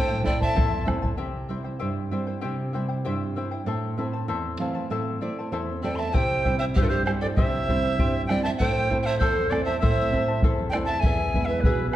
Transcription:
Already playing: A2 E4 A4 C5 E5 G5 A5
0.23 A3 C4 E4 C5 D5 E5 G5 A5, bombo low
0.40 E4 C5 E5 A5, bombo low
0.55 E2 E4 A4 C5 E5 A5, bombo low
0.85 A3 C4 E4 C5 E5 A5, bombo rim, bombo low
1.02 E4 C5 A5, bombo low
1.17 C3 E4 G4 C5 E5 G5
1.49 G3 C4 E4 C5 E5 G5
1.64 E4 C5 G5
1.79 G2 E4 G4 C5 E5 G5
2.11 G3 C4 E4 C5 E5 G5
2.27 E4 C5 G5
2.41 C3 E4 G4 C5 E5 G5
2.73 G3 C4 E4 C5 E5 G5
2.88 E4 C5 G5
3.05 G2 E4 G4 C5 E5 G5
3.36 G3 C4 E4 C5 E5 G5
3.51 E4 C5 G5
3.66 A2 E4 A4 C5 E5 A5
3.97 A3 C4 E4 C5 E5 A5
4.13 E4 C5 A5
4.28 E2 E4 A4 C5 E5 A5
4.60 E3 A3 C4 E4 C5 E5 F5 A5
4.75 E4 C5 A5
4.90 A2 E4 A4 C5 E5 A5
5.21 A3 C4 E4 C5 D5 E5 A5
5.39 E4 C5 A5
5.52 E2 E4 A4 C5 E5 A5
5.83 A3 C4 E4 A4 C5 D5 E5 G5 A5
5.94 E5 A5 C6
5.99 E4 C5 A5
6.12 C3 E4 G4 C5 E5 G5, bombo low
6.44 G3 C4 E4 C5 E5 G5, bombo low
6.59 E4 C5 E5 G5
6.75 G2 E4 G4 C5 E5 G5, bombo low
6.82 F4 A4
6.89 G4 C5
7.05 G3 C4 E4 G4 C5 E5 G5, bombo rim
7.20 E4 A4 C5 D5 G5
7.35 C3 E4 G4 C5 E5 G5, bombo low
7.68 G3 C4 E4 C5 E5 G5, bombo low
7.84 E4 C5 G5
7.99 G2 E4 G4 C5 E5 G5, bombo low
8.26 D5 E5 G5, bombo rim
8.30 G3 C4 E4 C5 G5
8.43 E4 C5 E5 G5 A5
8.57 E4 A4 C5 E5 G5, bombo low
8.61 A2 C5 A5
8.90 A3 C4 E4 C5 E5 A5, bombo low
9.02 C5 E5 G5 A5
9.07 E4
9.18 E2 E4 A4 C5 E5 A5, bombo low
9.50 A3 C4 E4 A4 C5 D5 E5 A5, bombo rim
9.64 C5 E5 A5
9.68 E4
9.79 E4 A4 C5 E5
9.83 A2 A5, bombo low
10.12 A3 C4 E4 C5 E5 A5, bombo low
10.28 E4 C5 A5
10.42 E2 E4 A4 C5 E5 A5, bombo low
10.69 D5 G5
10.73 A3 C4 E4 C5 E5 A5, bombo rim
10.85 E5 A5
10.89 E4 C5 A5
10.99 E5 G#5, bombo low
11.04 E2 E4 G#4 B4 E5 G#5
11.34 G#3 B3 E4 B4 E5 G#5, bombo low
11.45 B4 E5
11.49 E4 B4 G#5
11.60 G#4 B4, bombo low
11.65 B2 E4 G#4 B4 E5 G#5
11.90 B4

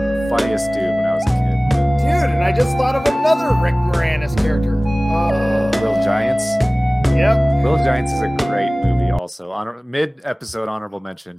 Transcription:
Already playing: A1 A2 G#3 C#4 B4 C#5
0.39 E5, cajon slap
0.82 cajon slap
1.22 G#5
1.27 B1 F#5, cajon bass
1.66 C#3 A3
1.70 C#2 C#3 B3 C#4 F4 F5, cajon bass
1.75 F4 B4
2.15 cajon slap
2.60 G5, cajon bass
3.06 A5, muted fingered electric bass stroke, cajon slap
3.49 B1, cajon slap
3.94 cajon bass
4.33 A2
4.37 A1 G#3 B3 C#4, cajon bass
4.44 C#4 B4
4.82 G#5, cajon slap
5.27 C#5, cajon slap
5.73 E5, cajon slap
6.16 cajon slap
6.60 B1 F#5, cajon bass
7.00 C#3 A3 B3 C#4 F4
7.04 C#2 C#4 F4 E5, cajon bass
7.11 B4
7.49 F5, cajon slap
7.94 G5, cajon slap
8.39 F5, muted fingered electric bass stroke, cajon slap
8.82 B1, cajon slap

